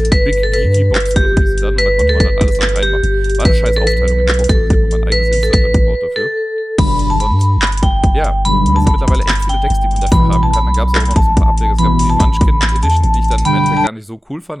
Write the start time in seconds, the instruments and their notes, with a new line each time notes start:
Already playing: 808-style bass A1
0.05 closed hi-hat
0.12 808-style bass G1, vibraphone B4, kick, closed hi-hat
0.33 closed hi-hat
0.43 vibraphone A4
0.54 vibraphone B4, closed hi-hat
0.64 808-style bass G2
0.74 closed hi-hat
0.90 808-style bass G1
0.95 clap, closed hi-hat
1.00 closed hi-hat
1.06 closed hi-hat
1.11 closed hi-hat
1.16 808-style bass G1, vibraphone G4, kick, closed hi-hat
1.37 808-style bass G1, kick, closed hi-hat
1.58 closed hi-hat
1.78 vibraphone B4, closed hi-hat
1.99 808-style bass D2, closed hi-hat
2.09 vibraphone A4
2.20 808-style bass G1, vibraphone B4, kick, closed hi-hat
2.41 808-style bass G1, kick, closed hi-hat
2.48 closed hi-hat
2.55 closed hi-hat
2.62 clap, closed hi-hat
2.69 closed hi-hat
2.76 closed hi-hat
2.83 vibraphone G4, closed hi-hat
3.03 808-style bass G1, closed hi-hat
3.24 closed hi-hat
3.30 closed hi-hat
3.35 closed hi-hat
3.40 closed hi-hat
3.45 808-style bass A1, vibraphone B4, kick, closed hi-hat
3.66 closed hi-hat
3.76 vibraphone A4
3.87 vibraphone B4, closed hi-hat
3.97 808-style bass B1
4.08 closed hi-hat
4.29 clap, closed hi-hat
4.34 closed hi-hat
4.39 closed hi-hat
4.44 closed hi-hat
4.49 808-style bass A1, vibraphone A4, kick, closed hi-hat
4.70 808-style bass A1, kick, closed hi-hat
4.91 closed hi-hat
5.12 vibraphone B4, closed hi-hat
5.33 open hi-hat
5.43 vibraphone A4
5.53 808-style bass A1, vibraphone B4, kick, closed hi-hat
5.74 808-style bass A1, kick, closed hi-hat
6.16 vibraphone A4
6.78 808-style bass G1, analog polysynth B1 G2 D3, vibraphone B5, kick, closed hi-hat, crash
6.99 closed hi-hat
7.10 vibraphone A5
7.20 vibraphone B5, closed hi-hat
7.31 808-style bass G2
7.41 closed hi-hat
7.57 808-style bass G1
7.62 clap, closed hi-hat
7.67 closed hi-hat
7.72 closed hi-hat
7.78 closed hi-hat
7.83 808-style bass G1, vibraphone G5, kick, closed hi-hat
8.04 808-style bass G1, kick, closed hi-hat
8.24 closed hi-hat
8.45 analog polysynth B1 G2 D3, vibraphone B5, closed hi-hat
8.66 808-style bass D2, closed hi-hat
8.76 vibraphone A5
8.87 808-style bass G1, vibraphone B5, kick, closed hi-hat
9.08 808-style bass G1, kick, closed hi-hat
9.15 closed hi-hat
9.22 closed hi-hat
9.28 clap, closed hi-hat
9.35 closed hi-hat
9.42 closed hi-hat
9.49 vibraphone G5, closed hi-hat
9.70 808-style bass G1, closed hi-hat
9.91 closed hi-hat
9.96 closed hi-hat
10.01 closed hi-hat
10.07 closed hi-hat
10.12 808-style bass A1, analog polysynth C2 B2 E3, vibraphone B5, kick, closed hi-hat
10.33 closed hi-hat
10.43 vibraphone A5
10.53 vibraphone B5, closed hi-hat
10.64 808-style bass B1
10.74 closed hi-hat
10.95 clap, closed hi-hat
11.00 closed hi-hat
11.05 closed hi-hat
11.11 closed hi-hat
11.16 808-style bass A1, vibraphone A5, kick, closed hi-hat
11.37 808-style bass A1, kick, closed hi-hat
11.58 closed hi-hat
11.78 analog polysynth C2 B2 E3, vibraphone B5, closed hi-hat
11.99 open hi-hat
12.10 vibraphone A5
12.20 808-style bass A1, vibraphone B5, kick, closed hi-hat
12.41 808-style bass A1, kick, closed hi-hat
12.62 clap, closed hi-hat
12.69 closed hi-hat
12.76 closed hi-hat
12.83 808-style bass E2, vibraphone A5, closed hi-hat
12.90 closed hi-hat
12.97 closed hi-hat
13.03 808-style bass A1, closed hi-hat
13.14 closed hi-hat
13.24 closed hi-hat
13.31 closed hi-hat
13.38 closed hi-hat
13.45 analog polysynth B1 G2 D3, flute G5, vibraphone B5, closed hi-hat
13.66 closed hi-hat
13.77 vibraphone A5